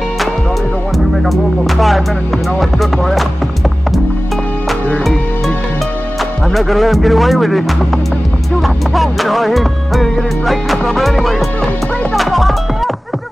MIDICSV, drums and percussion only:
0, 0, Header, 1, 2, 480
1, 0, Start_track
1, 0, Tempo, 750000
1, 600, Time_signature, 4, 2, 24, 8
1, 8213, End_track
2, 0, Start_track
2, 0, Title_t, "Drums"
2, 118, Note_on_c, 9, 42, 75
2, 131, Note_on_c, 9, 39, 105
2, 182, Note_off_c, 9, 42, 0
2, 195, Note_off_c, 9, 39, 0
2, 243, Note_on_c, 9, 36, 96
2, 307, Note_off_c, 9, 36, 0
2, 364, Note_on_c, 9, 42, 65
2, 428, Note_off_c, 9, 42, 0
2, 601, Note_on_c, 9, 36, 112
2, 602, Note_on_c, 9, 42, 70
2, 665, Note_off_c, 9, 36, 0
2, 666, Note_off_c, 9, 42, 0
2, 841, Note_on_c, 9, 42, 66
2, 905, Note_off_c, 9, 42, 0
2, 1082, Note_on_c, 9, 42, 74
2, 1089, Note_on_c, 9, 39, 106
2, 1146, Note_off_c, 9, 42, 0
2, 1153, Note_off_c, 9, 39, 0
2, 1318, Note_on_c, 9, 42, 70
2, 1382, Note_off_c, 9, 42, 0
2, 1561, Note_on_c, 9, 42, 73
2, 1625, Note_off_c, 9, 42, 0
2, 1679, Note_on_c, 9, 36, 87
2, 1689, Note_on_c, 9, 37, 94
2, 1743, Note_off_c, 9, 36, 0
2, 1753, Note_off_c, 9, 37, 0
2, 1805, Note_on_c, 9, 42, 75
2, 1869, Note_off_c, 9, 42, 0
2, 2038, Note_on_c, 9, 42, 79
2, 2051, Note_on_c, 9, 39, 110
2, 2102, Note_off_c, 9, 42, 0
2, 2115, Note_off_c, 9, 39, 0
2, 2281, Note_on_c, 9, 36, 79
2, 2283, Note_on_c, 9, 42, 66
2, 2345, Note_off_c, 9, 36, 0
2, 2347, Note_off_c, 9, 42, 0
2, 2521, Note_on_c, 9, 36, 118
2, 2521, Note_on_c, 9, 42, 68
2, 2585, Note_off_c, 9, 36, 0
2, 2585, Note_off_c, 9, 42, 0
2, 2761, Note_on_c, 9, 42, 64
2, 2825, Note_off_c, 9, 42, 0
2, 3001, Note_on_c, 9, 42, 78
2, 3009, Note_on_c, 9, 39, 107
2, 3065, Note_off_c, 9, 42, 0
2, 3073, Note_off_c, 9, 39, 0
2, 3237, Note_on_c, 9, 42, 67
2, 3240, Note_on_c, 9, 36, 94
2, 3301, Note_off_c, 9, 42, 0
2, 3304, Note_off_c, 9, 36, 0
2, 3480, Note_on_c, 9, 42, 78
2, 3544, Note_off_c, 9, 42, 0
2, 3609, Note_on_c, 9, 37, 89
2, 3673, Note_off_c, 9, 37, 0
2, 3724, Note_on_c, 9, 42, 75
2, 3788, Note_off_c, 9, 42, 0
2, 3956, Note_on_c, 9, 42, 75
2, 3969, Note_on_c, 9, 39, 107
2, 4020, Note_off_c, 9, 42, 0
2, 4033, Note_off_c, 9, 39, 0
2, 4082, Note_on_c, 9, 36, 99
2, 4146, Note_off_c, 9, 36, 0
2, 4202, Note_on_c, 9, 42, 67
2, 4266, Note_off_c, 9, 42, 0
2, 4440, Note_on_c, 9, 36, 109
2, 4440, Note_on_c, 9, 42, 70
2, 4504, Note_off_c, 9, 36, 0
2, 4504, Note_off_c, 9, 42, 0
2, 4681, Note_on_c, 9, 42, 65
2, 4745, Note_off_c, 9, 42, 0
2, 4921, Note_on_c, 9, 42, 70
2, 4929, Note_on_c, 9, 39, 104
2, 4985, Note_off_c, 9, 42, 0
2, 4993, Note_off_c, 9, 39, 0
2, 5157, Note_on_c, 9, 42, 66
2, 5221, Note_off_c, 9, 42, 0
2, 5281, Note_on_c, 9, 36, 104
2, 5345, Note_off_c, 9, 36, 0
2, 5400, Note_on_c, 9, 42, 78
2, 5464, Note_off_c, 9, 42, 0
2, 5518, Note_on_c, 9, 36, 86
2, 5528, Note_on_c, 9, 37, 94
2, 5582, Note_off_c, 9, 36, 0
2, 5592, Note_off_c, 9, 37, 0
2, 5643, Note_on_c, 9, 42, 73
2, 5707, Note_off_c, 9, 42, 0
2, 5768, Note_on_c, 9, 37, 69
2, 5832, Note_off_c, 9, 37, 0
2, 5875, Note_on_c, 9, 42, 77
2, 5888, Note_on_c, 9, 39, 110
2, 5939, Note_off_c, 9, 42, 0
2, 5952, Note_off_c, 9, 39, 0
2, 6120, Note_on_c, 9, 36, 80
2, 6120, Note_on_c, 9, 42, 67
2, 6184, Note_off_c, 9, 36, 0
2, 6184, Note_off_c, 9, 42, 0
2, 6359, Note_on_c, 9, 36, 115
2, 6359, Note_on_c, 9, 42, 68
2, 6423, Note_off_c, 9, 36, 0
2, 6423, Note_off_c, 9, 42, 0
2, 6600, Note_on_c, 9, 42, 63
2, 6664, Note_off_c, 9, 42, 0
2, 6840, Note_on_c, 9, 42, 75
2, 6848, Note_on_c, 9, 39, 116
2, 6904, Note_off_c, 9, 42, 0
2, 6912, Note_off_c, 9, 39, 0
2, 7077, Note_on_c, 9, 42, 66
2, 7080, Note_on_c, 9, 36, 94
2, 7141, Note_off_c, 9, 42, 0
2, 7144, Note_off_c, 9, 36, 0
2, 7321, Note_on_c, 9, 42, 77
2, 7385, Note_off_c, 9, 42, 0
2, 7450, Note_on_c, 9, 37, 100
2, 7514, Note_off_c, 9, 37, 0
2, 7564, Note_on_c, 9, 42, 74
2, 7628, Note_off_c, 9, 42, 0
2, 7797, Note_on_c, 9, 42, 75
2, 7810, Note_on_c, 9, 39, 106
2, 7861, Note_off_c, 9, 42, 0
2, 7874, Note_off_c, 9, 39, 0
2, 7922, Note_on_c, 9, 36, 101
2, 7986, Note_off_c, 9, 36, 0
2, 8043, Note_on_c, 9, 42, 66
2, 8107, Note_off_c, 9, 42, 0
2, 8213, End_track
0, 0, End_of_file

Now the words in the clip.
Now, don't either one of you make a move for five minutes if you know what's good for you. Dirty sneak thief. I'm not going to let him get away with it. Please, Mr. Reeves, do like you told me. No, I ain't. I'm going to get his license number anyway. Mr. Reeves, please don't go out there. Mr.